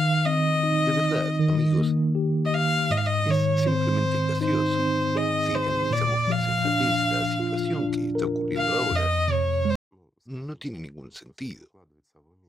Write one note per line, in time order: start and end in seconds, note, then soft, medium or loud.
0.00 1.34 D#3 medium
0.00 0.27 F5 medium
0.25 1.35 C4 soft
0.25 1.76 D#5 medium
0.63 1.36 D#4 soft
1.39 2.86 D#3 medium
1.78 2.87 A#3 soft
2.15 2.88 G4 soft
2.45 2.56 D#5 medium
2.54 2.92 F5 medium
2.90 5.87 G#2 soft
2.90 2.99 D#5 medium
2.97 3.08 F5 medium
3.06 3.32 D#5 medium
3.29 4.74 D#3 soft
3.29 3.69 C#5 medium
3.67 4.78 C4 soft
3.67 4.41 C5 medium
4.41 5.87 D#4 soft
4.41 5.19 C5 medium
4.79 5.88 C4 soft
5.15 5.88 G#4 soft
5.15 5.56 D#5 medium
5.55 5.94 C5 medium
5.91 8.87 A#2 medium
5.91 6.32 D5 medium
6.27 7.74 F3 soft
6.27 7.79 F5 medium
6.65 7.77 D4 soft
7.40 8.86 F4 soft
7.78 8.88 D4 soft
8.15 8.88 A#4 soft
8.57 8.97 F5 medium
8.91 9.76 F2 medium
8.95 9.34 D#5 medium
9.28 9.76 C3 soft
9.32 9.71 C#5 medium
9.65 9.76 G#3 soft
9.70 9.76 C5 medium